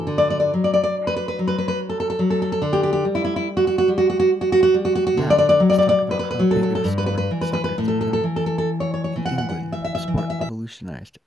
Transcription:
\new Staff \with { instrumentName = "Nylon-string guitar" } { \time 3/4 \key d \major \tempo 4 = 70 << { r32 d''32 d''32 d''32 r32 d''32 d''32 d''32 r32 b'32 b'32 b'32 r32 b'32 b'32 b'32 r32 a'32 a'32 a'32 r32 a'32 a'32 a'32 | r32 g'32 g'32 g'32 r32 e'32 e'32 e'32 r32 fis'32 fis'32 fis'32 r32 fis'32 fis'32 fis'32 r32 fis'32 fis'32 fis'32 r32 fis'32 fis'32 fis'32 | r32 d''32 d''32 d''32 r32 d''32 d''32 d''32 r32 b'32 b'32 b'32 r32 a'32 a'32 a'32 r32 b'32 b'32 b'32 r32 b'32 b'32 b'32 | r32 a'32 a'32 a'32 r32 a'32 a'32 a'32 r32 cis''32 cis''32 cis''32 r32 fis''32 fis''32 fis''32 r32 e''32 e''32 e''32 r32 e''32 e''32 e''32 | } \\ { d8 fis4 fis4 fis8 | d8 g4 g4 g8 | d8 fis4 fis8 g,8 e8 | a,8 e4 e4 e8 | } >> }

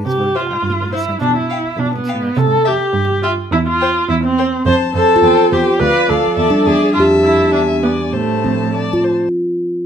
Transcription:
<<
  \new Staff \with { instrumentName = "Violin" } { \time 2/4 \key c \major \tempo 4 = 104 r8 e''8 r8 e''8 | r8 g''8 r8 g''8 | r8 g''8 r8 g''8 | r8 g''8 r8 g''8 |
\key a \minor a''8 a''8 g''8 g''8 | f''8 f''8 e''8 e''8 | a''4 gis''4 | a''4. r8 | }
  \new Staff \with { instrumentName = "Violin" } { \time 2/4 \key c \major r8 c''8 r8 c''8 | r8 f''8 r8 f''8 | r8 e''8 r8 e''8 | r8 c''8 r8 c''8 |
\key a \minor c''8 c''8 c''8 c''8 | d''8 d''8 d''8 d''8 | e''4 e''8 d''8 | c''4 d''8 c''8 | }
  \new Staff \with { instrumentName = "Viola" } { \time 2/4 \key c \major g'8 f'4 e'8 | d'16 e'8. d'16 b8. | a'8 g'4 f'8 | e'16 f'8. e'16 c'8. |
\key a \minor c''8 a'4 g'8 | b'8 a'4 gis'8 | f'8 e'8 d'8 b8 | a4 r4 | }
  \new Staff \with { instrumentName = "Cello" } { \clef bass \time 2/4 \key c \major c4 g,4 | b,4 b,4 | c4 g,4 | e,4 e,4 |
\key a \minor f,8 f,8 e,8 e,8 | d,8 d,8 e,8 e,8 | f,4 e,4 | a,4. r8 | }
>>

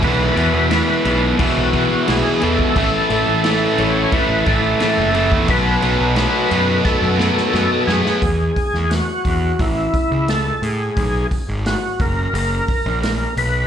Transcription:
<<
  \new Staff \with { instrumentName = "Tonewheel organ" } { \time 4/4 \key b \mixolydian \tempo 4 = 88 b'4 b'4 fis'4 gis'8 a'8~ | a'4. cis''8 b'8 a'4 r8 | b'4 b'4 a'4. gis'8~ | \key e \lydian gis'4 fis'4 e'4 a'8 gis'8~ |
gis'8 r8 fis'8 ais'8 ais'4 ais'8 b'8 | }
  \new Staff \with { instrumentName = "String machine" } { \time 4/4 \key b \mixolydian \tuplet 3/2 { <a c' eis' a'>8 <e b e' gis''>4~ } <e b e' gis''>2. | <a cis' e' a'>1 | <a b dis' fis'>1 | \key e \lydian r1 |
r1 | }
  \new Staff \with { instrumentName = "Distorted electric guitar" } { \clef bass \time 4/4 \key b \mixolydian <e, b, e>8 <e, b, e>8 <e, b, e>8 <e, b, e>8 <e, b, e>8 <e, b, e>8 <e, b, e>8 <e, b, e>8 | <a, e a>8 <a, e a>8 <a, e a>8 <a, e a>8 <a, e a>8 <a, e a>8 <a, e a>8 <a, e a>8 | <b, fis b>8 <b, fis b>8 <b, fis b>8 <b, fis b>8 <b, fis b>8 <b, fis b>8 <b, fis b>8 <b, fis b>8 | \key e \lydian r1 |
r1 | }
  \new Staff \with { instrumentName = "Overdriven electric guitar" } { \clef bass \time 4/4 \key b \mixolydian <e, b, e>8 <e, b, e>8 <e, b, e>8 <e, b, e>8 <e, b, e>8 <e, b, e>8 <e, b, e>8 <e, b, e>8 | <a, e a>8 <a, e a>8 <a, e a>8 <a, e a>8 <a, e a>8 <a, e a>8 <a, e a>8 <a, e a>8 | <b, fis b>8 <b, fis b>8 <b, fis b>8 <b, fis b>8 <b, fis b>8 <b, fis b>8 <b, fis b>8 <b, fis b>8 | \key e \lydian r1 |
r1 | }
  \new Staff \with { instrumentName = "Picked electric bass" } { \clef bass \time 4/4 \key b \mixolydian b,,8 e,16 e,8 r16 b,,8 r16 b,,8 r16 b,,16 r16 e,16 r16 | a,,16 r16 a,,16 a,,8. a,,8 r16 a,,16 a,,8 r16 fis,,8 e,16 | b,,8 b,,16 b,,8 r16 fis,8 r16 fis,8 r16 fis,16 r16 fis,16 r16 | \key e \lydian e,8 r16 e,8 r16 e,8 a,,8 r16 cis,8. a,8 |
b,,8 r16 gis,,8 r16 fis,,8 fis,,8 r16 ais,,8. b,,8 | }
  \new DrumStaff \with { instrumentName = "Drums" } \drummode { \time 4/4 <cymc bd>8 cymc8 <cymc sn>8 cymc8 <cymc bd>8 <cymc bd>8 <cymc sn>8 cymc16 bd16 | <cymc bd>8 cymc8 <cymc sn>8 cymc8 <cymc bd>8 <cymc bd>8 <cymc sn>8 cymc16 bd16 | <cymc bd>8 cymc8 <cymc sn>8 cymc8 <bd sn>8 sn16 sn16 sn8 sn16 sn16 | <hho bd>8 <hho bd>16 sn16 <hho sn>8 <hho bd>8 <hho bd>8 <hho bd>8 <hho sn>8 hho8 |
<hho bd>8 <hho bd>8 <hho sn>8 <hho bd>8 hho8 <hho bd>8 <hho sn>8 hho8 | }
>>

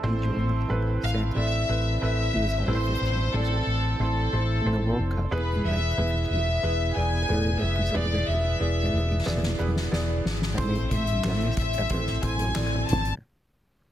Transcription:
<<
  \new Staff \with { instrumentName = "Violin section" } { \time 4/4 \key a \minor \tempo 4 = 91 r4. f''8 e''4 e''4 | c''4 a'4 a'4. r8 | b'8 e''4 e''4 gis''4 e''8 | d''8 e''4. r2 |
c''8 e''4 e''4 gis''4 a''8 | }
  \new Staff \with { instrumentName = "Upright piano" } { \time 4/4 \key a \minor << { a''16 r2. r8. | r1 | r1 | r1 |
r1 | } \\ { <c' e' a' c''>4 <c' e' a' b'>4 <c' e' a' d''>8 <c' e' a' b'>8 <c' e' a' b'>4 | <c' e' a' b' c''>4 <c' e' a' d''>4 <c' e' a' c''>8 <c' e' a' c''>8 <c' e' a' c''>4 | <b e' gis' b'>4 <b e' gis' b'>4 <b e' gis' b'>8 <b e' gis' d''>8 <b e' gis' d''>4 | <b e' gis' d''>4 <b e' gis' d''>4 <b e' gis' d''>8 <b e' gis' b'>8 <b e' gis' d''>4 |
<c' e' a' c''>4 <c' e' a' c''>4 <c' e' a' c''>8 <c' e' a' c''>8 <c' e' a' d''>4 | } >> }
  \new Staff \with { instrumentName = "Upright piano" } { \clef bass \time 4/4 \key a \minor a,4. r2 r8 | a,4. r2 r8 | e4. r2 r8 | e4. r2 r8 |
a,4. r2 r8 | }
  \new Staff \with { instrumentName = "Fingered electric bass" } { \clef bass \time 4/4 \key a \minor a,,8 a,,8 a,,8 a,,8 a,,8 a,,8 a,,8 gis,,8 | a,,8 a,,8 a,,8 a,,8 a,,8 a,,8 a,,8 f,,8 | e,,8 e,,8 e,,8 e,,8 e,,8 e,,8 e,,8 f,,8 | e,,8 e,,8 e,,8 e,,8 e,,8 e,,8 e,,8 gis,,8 |
a,,8 a,,8 a,,8 a,,8 a,,8 a,,8 a,,8 gis,,8 | }
  \new DrumStaff \with { instrumentName = "Drums" } \drummode { \time 4/4 r4 r4 r4 r4 | r4 r4 r4 r4 | r4 r4 r4 r4 | r4 r4 sn16 sn8 sn16 sn8 sn16 sn16 |
<hh bd>16 hh16 <hh bd>16 hh16 <hc hh sn>16 hh16 <hh bd>16 hh16 <hh bd>16 sn16 <hh bd>16 hh16 <hc hh sn>8 hh16 hh16 | }
>>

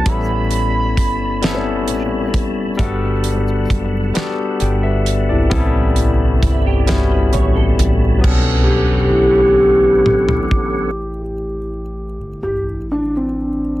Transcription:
<<
  \new Staff \with { instrumentName = "Soft synth lead" } { \time 6/8 \key b \minor \tempo 4. = 44 b''2~ b''8 r8 | r2. | r2. | r2. | }
  \new Staff \with { instrumentName = "Tonewheel organ" } { \time 6/8 \key b \minor << { <g b''>2.~ | <g b''>2.~ | <g b''>2. | <d a' b' cis'' fis''>2. | } \\ { <cis'' a''>2. | <fis'' a''>2. | <cis'' a''>2. | r2. | } >> }
  \new Staff \with { instrumentName = "Clean electric guitar" } { \time 6/8 \key b \minor r2. | r2. | r4 e'16 g'16 a'16 b'16 cis''16 a'8. | r2. | }
  \new Staff \with { instrumentName = "Tine electric piano" } { \time 6/8 \key b \minor << { r2. | r2 <d'' g''>16 <b' e''>8 <a' d''>16~ | <a' d''>16 r2 r8. | r2. | } \\ { <g b cis' e' a'>4. <g b c' cis' e' a'>4. | <g a b d' fis' a'>4. <g b d' fis' g' a'>4. | <g b cis' e' a'>4. <g b cis' e' fis'>4. | <fis b cis' d' a'>2. | } >> }
  \new Staff \with { instrumentName = "Fretless electric bass" } { \clef bass \time 6/8 \key b \minor a,,4 g,,4 a,,8 fis,,8 | g,,4 fis,,8 r8 g,,4 | a,,4 g,,4 a,,8 a,,8 | b,,2. | }
  \new DrumStaff \with { instrumentName = "Drums" } \drummode { \time 6/8 <hh bd>8 hh8 <hh bd>8 <hh sn>8 hh8 <hh bd>8 | <hh bd>8 hh8 <hh bd>8 <hh sn>8 hh8 hh8 | <hh bd>8 hh8 <hh bd>8 <hh sn>8 hh8 hh8 | <cymc bd>4. r8 toml16 tomfh16 bd8 | }
>>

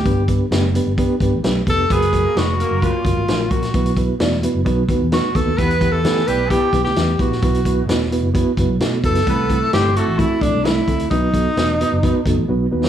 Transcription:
<<
  \new Staff \with { instrumentName = "Tenor saxophone" } { \time 4/4 \key b \phrygian \tempo 4 = 130 g'8 r2. a'8 | gis'4 fis'4 f'4. fis'8~ | fis'8 r2 r8 fis'8 a'8 | b'8. a'8. b'8 g'8. g'8. fis'8~ |
fis'4 r2 r8 a'8~ | a'4 g'8 fis'8 e'8 d'8 e'4 | dis'2. r4 | }
  \new Staff \with { instrumentName = "Reed electric piano" } { \time 4/4 \key b \phrygian <b d' g' b'>8 <b d' g' b'>8 <b d' g' b'>8 <b d' g' b'>8 <b d' g' b'>8 <b d' g' b'>8 <b d' g' b'>8 <b d' g' b'>8 | <ais cis' fis' ais'>8 <ais cis' fis' ais'>8 <ais cis' fis' gis'>8 <ais cis' fis' ais'>8 <ais cis' fis' ais'>8 <ais cis' fis' ais'>8 <ais cis' fis' ais'>8 <ais cis' fis' ais'>8 | <b e' fis' b'>8 <b e' fis' b'>8 <b e' fis' d''>8 <b e' fis' b'>8 <b dis' fis' b'>8 <b dis' fis' b'>8 <b dis' fis' b'>8 <b dis' fis' b'>8 | <b e' g' b'>8 <b e' g' b'>8 <b e' g' a'>8 <b e' g' b'>8 <b e' g' b'>8 <b e' g' b'>8 <b e' g' b'>8 <b e' g' b'>8 |
<b e' fis' b'>8 <b e' fis' b'>8 <b e' fis' b'>8 <b e' fis' b'>8 <b e' fis' b'>8 <b e' fis' b'>8 <b e' fis' a'>8 <b e' fis' b'>8 | <a c' e' a'>8 <a c' e' a'>8 <a c' e' a'>8 <a c' e' a'>8 <a c' e' fis'>8 <a c' e' a'>8 <a c' e' a'>8 <a c' e' a'>8 | <b dis' fis' b'>8 <b dis' fis' a'>8 <b dis' fis' b'>8 <b dis' fis' b'>8 <b dis' fis' b'>8 <b dis' fis' a'>8 <b dis' fis' b'>8 <b dis' fis' b'>8 | }
  \new Staff \with { instrumentName = "Reed electric piano" } { \clef bass \time 4/4 \key b \phrygian g,4. r2 r8 | r1 | b,4. r8 b,4. r8 | e4. r2 r8 |
b,4. r2 r8 | c4. r2 r8 | b,4. r2 r8 | }
  \new Staff \with { instrumentName = "Horn section" } { \time 4/4 \key b \phrygian r1 | <b b'>8. <ais ais'>16 <b b'>8 <ais ais'>4 r4. | r1 | <b b'>8. <a a'>16 <b b'>8 <g g'>4 r4. |
r1 | <b b'>8. <a a'>16 <c' c''>8 <a a'>4 r4. | r1 | }
  \new Staff \with { instrumentName = "Fingered electric bass" } { \clef bass \time 4/4 \key b \phrygian g,,4 fis,,8. g,,8 r16 g,,16 a,,16 b,,8 f,,8 | fis,,4 f,,8. fis,,8 r16 fis,,16 gis,,16 ais,,8 ais,,8 | b,,4 e,,8. fis,,16 b,,8 dis,16 e,8 r16 dis,16 dis,16 | e,4 e8 b,,8. r16 b,,16 d,16 e,8 ais,,8 |
b,,4 e,,8. fis,,8 r16 fis,,16 b,,16 b,8 fis,,8 | c,4 g,,8. a,,8 r16 a,,16 c,8. d,8 | b,,4 e,,8. fis,,8 r16 fis,,16 a,,16 b,,8 dis,8 | }
  \new DrumStaff \with { instrumentName = "Drums" } \drummode { \time 4/4 <hh bd>8 <hh bd>8 <hh sn>8 hh8 <hh bd>8 <hh bd>8 <hh sn>8 <hh bd>8 | <hh bd>16 hh16 <hh bd>8 <hh sn>8 hh8 <hh bd>8 <hh bd>8 <hh sn>8 <hh bd>16 <hh sn>16 | <hh bd>16 hh16 <hh bd>8 <hh sn>16 sn16 hh8 <hh bd>8 <hh bd>8 <hh sn>8 <hh bd>8 | <hh bd>16 hh16 <hh bd>8 <hh sn>16 sn16 hh8 <hh bd>8 <hh bd>16 sn16 <hh sn>8 <hh bd>16 sn16 |
<hh bd>16 hh16 <hh bd>8 <hh sn>16 sn16 hh8 <hh bd>8 <hh bd>8 <hh sn>8 <hh bd>16 <hh sn>16 | <hh bd>8 <hh bd>8 <hh sn>8 hh8 <hh bd>8 <hh bd>8 <hh sn>8 <hh bd>16 hh16 | <hh bd>8 <hh bd>8 <hh sn>8 hh8 <hh bd>8 <hh bd>8 r8. sn16 | }
>>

